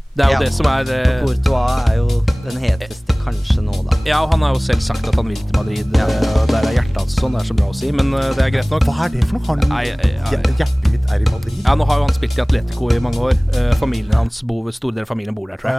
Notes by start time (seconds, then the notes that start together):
0.23 F1, kick, closed hi-hat
0.46 closed hi-hat
0.64 A1, kick, cross-stick, closed hi-hat
0.86 closed hi-hat
1.05 C2, kick, closed hi-hat
1.27 closed hi-hat
1.46 F1, kick, cross-stick, closed hi-hat
1.68 closed hi-hat
1.77 cross-stick
1.86 G#1, kick, closed hi-hat
2.09 closed hi-hat
2.28 C2, kick, cross-stick, closed hi-hat
2.50 closed hi-hat
2.68 A#1, kick, closed hi-hat
2.91 closed hi-hat
3.09 G1, kick, cross-stick, closed hi-hat
3.32 open hi-hat
3.50 F1, kick, closed hi-hat
3.73 closed hi-hat
3.91 A1, kick, cross-stick, closed hi-hat
4.13 closed hi-hat
4.32 C2, kick, closed hi-hat
4.55 closed hi-hat
4.73 F1, kick, cross-stick, closed hi-hat
4.94 cross-stick, closed hi-hat
5.04 cross-stick
5.13 G#1, kick, closed hi-hat
5.35 closed hi-hat
5.54 C2, kick, cross-stick, closed hi-hat
5.76 closed hi-hat
5.94 A#1, kick, snare
6.08 snare
6.22 snare
6.35 D2, kick, snare
6.49 snare
6.63 snare
6.76 F1, kick, closed hi-hat
6.99 closed hi-hat
7.18 A1, kick, cross-stick, closed hi-hat
7.39 closed hi-hat
7.58 C2, kick, closed hi-hat
7.81 closed hi-hat
7.99 A#1, kick, cross-stick, closed hi-hat
8.22 closed hi-hat
8.31 cross-stick
8.39 G#1, kick, closed hi-hat
8.62 closed hi-hat
8.81 D#2, kick, cross-stick, closed hi-hat
9.03 closed hi-hat
9.22 A#1, kick, closed hi-hat
9.44 closed hi-hat
9.62 G1, kick, cross-stick, closed hi-hat
9.85 closed hi-hat
10.03 F1, kick, closed hi-hat
10.26 closed hi-hat
10.45 C2, kick, cross-stick, closed hi-hat
10.66 closed hi-hat
10.85 C2, kick, closed hi-hat
11.08 closed hi-hat
11.26 F1, kick, cross-stick, closed hi-hat
11.49 open hi-hat
11.67 G#1, kick, closed hi-hat
11.90 closed hi-hat
12.08 C2, kick, cross-stick, closed hi-hat
12.30 closed hi-hat
12.49 A#1, kick, closed hi-hat
12.72 closed hi-hat
12.90 G1, kick, cross-stick, closed hi-hat
13.13 closed hi-hat
13.31 F1, kick, closed hi-hat
13.53 closed hi-hat
13.72 A1, kick, cross-stick, closed hi-hat
13.94 closed hi-hat
14.12 C2, kick, closed hi-hat